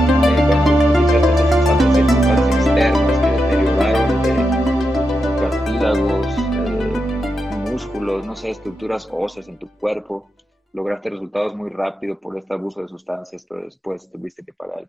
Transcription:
Already playing: D2 D4 A4 D5 F5
0.09 C4 C5
0.23 D5
0.37 D4 F5
0.52 A5
0.66 D4 C6
0.80 D5
0.94 F4 F5
1.09 C5
1.23 E4 C5
1.37 D5
1.51 F4 F5
1.66 A5
1.80 C2 C4 B4
1.94 C5
2.08 B3 G4 E5
2.15 E5
2.23 G5
2.37 C4 B4
2.52 C5
2.66 D4 E5
2.81 G5
2.94 D4 B5
3.09 C5
3.23 E4 E5
3.38 B4
3.52 D4 B4
3.66 C5
3.80 E4 E5
3.95 G5
4.09 C4 B4
4.24 C5
4.37 B3 E5
4.52 G5
4.66 C4 B5
4.81 C5
4.95 D4 E5
5.09 B4
5.23 D4 B4
5.38 C5
5.52 E4 E5
5.66 G5
5.80 D4 B4
5.95 C5
6.09 E4 E5
6.23 G5
6.37 G1 G3 B3 B5
6.52 D5
6.66 A3 F5
6.78 A4 B4
6.94 B3 D4 B4
7.09 D5
7.23 D4 F5
7.38 G5
7.51 D4 B4
7.66 D5
7.80 F4 F5
7.95 G5
8.09 E4 B5
8.23 D5
8.37 F4 F5
8.51 B4
8.65 B3 B4
8.79 D5
8.94 A3 F5
9.08 G5
9.23 B3 B4
9.37 D5
9.51 D4 F5
9.66 G5
9.80 D4 B5
9.95 D5
10.09 F4 F5
10.23 B4
10.37 E4 B4
10.52 D5
10.66 F4 F5
10.80 G5

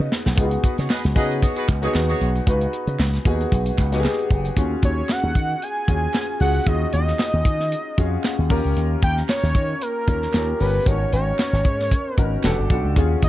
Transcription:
Already playing: B3 D#4 F#4 G#4
0.12 snare
0.26 B1, snare
0.37 C#2 B3 D#4 F4 G#4, kick, closed hi-hat
0.44 F#4
0.51 closed hi-hat
0.63 F#4 G#4 B4, kick, closed hi-hat
0.78 C#3 F#4 G#4 C#5, snare, closed hi-hat
0.90 G#4 B4 D#5, snare, clap
1.04 C#2, snare, closed hi-hat
1.15 C#3 B3 D#4 F#4 G#4 B4 D#5, kick, closed hi-hat
1.31 closed hi-hat
1.42 F#4 G#4 C#5, kick, closed hi-hat
1.56 F#4 G#4 B4, closed hi-hat
1.68 C#2, kick, clap, closed hi-hat
1.82 B3 D#4 F#4 G#4 C#5, closed hi-hat
1.94 D#2, snare, clap
2.09 F#4 G#4 C#5, closed hi-hat
2.21 B1, closed hi-hat
2.35 closed hi-hat
2.47 C#2 B3 D#4 F#4 B4, kick, closed hi-hat
2.61 closed hi-hat
2.73 closed hi-hat
2.87 C#3, closed hi-hat
2.99 C#2, snare, clap
3.13 snare, closed hi-hat
3.25 D#2 B3 D#4 F#4 G#4, kick, closed hi-hat
3.40 closed hi-hat
3.52 B1, kick, closed hi-hat
3.66 closed hi-hat
3.78 C#2, kick, clap, closed hi-hat
3.92 B3 D#4 F#4 G4, snare, closed hi-hat
4.00 G#4
4.04 snare, clap
4.19 closed hi-hat
4.30 F#1, kick, closed hi-hat
4.45 closed hi-hat
4.56 D#2 C#4 F4 F#4 G#4, kick, closed hi-hat
4.82 D#2 C#5, kick, closed hi-hat
5.09 F#5, snare, clap, closed hi-hat
5.23 D#2
5.35 D#3, kick, closed hi-hat
5.62 G#5, closed hi-hat
5.87 D#2 C#4 F4 F#4 G#4, kick, closed hi-hat
6.14 snare, clap, closed hi-hat
6.40 C#2 C#4 F4 F#4 G#4 F#5, open hi-hat
6.66 D#2 C#4 F4 F#4 G#4 D#5, kick, closed hi-hat
6.92 D#2 D#5, closed hi-hat
7.08 snare
7.19 snare, clap, closed hi-hat
7.33 D#2
7.45 D#3, kick, closed hi-hat
7.60 snare
7.72 closed hi-hat
7.97 F2 C#4 F4 F#4 G#4 F5, kick, closed hi-hat
8.24 F#5, snare, clap, closed hi-hat
8.39 D#2
8.50 D#2 C#4 F4 G4 A#4 A#5, kick, open hi-hat
8.65 C#2
8.76 D#2, closed hi-hat
9.02 D#2 G5, kick, closed hi-hat
9.17 snare
9.29 C#5, snare, clap, closed hi-hat
9.43 D#2, snare
9.55 D#3, kick, closed hi-hat
9.81 A#4, closed hi-hat
10.07 D#2 C#4 F4 G4 A#4, kick, closed hi-hat
10.22 snare
10.33 D#2 C#4 F4 G4 A#4, snare, clap, closed hi-hat
10.59 G1 C#4 F4 G4 A#4 B4, open hi-hat
10.86 G#1 B3 D#4 F#4 A#4 C#5, kick, closed hi-hat
10.92 C#4
11.12 G#1 C#5, closed hi-hat
11.39 snare, clap, closed hi-hat
11.53 G#1, snare
11.65 G#2, kick, closed hi-hat
11.80 snare
11.91 kick, closed hi-hat
12.15 G#1 C#4 D#4 F#4 A#4 B4, kick, closed hi-hat
12.43 E1 D4 F#4 G4 A4, snare, clap, closed hi-hat
12.58 G1
12.70 B1 D4 F#4 G4 A4, kick, closed hi-hat
12.84 C#2
12.96 D#2 C#4 F4 F#4 G#4, kick, closed hi-hat
13.22 D#2 D#5, kick, closed hi-hat

